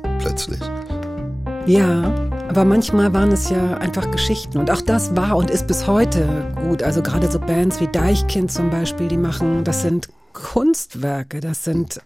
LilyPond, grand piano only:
\new Staff \with { instrumentName = "Grand piano" } { \time 7/8 \key c \dorian \tempo 4 = 106 g'4 ees'8 d'4 c'8 c'8 | d'8 c'8 c'8 ees'8 ees'8 f'8 ees'8 | a'4 f'8 d'4 c'8 c'8 | d'8 c'8 c'8 d'8 d'8 f'8 ees'8 |
g'4 ees'8 d'4 c'8 c'8 | }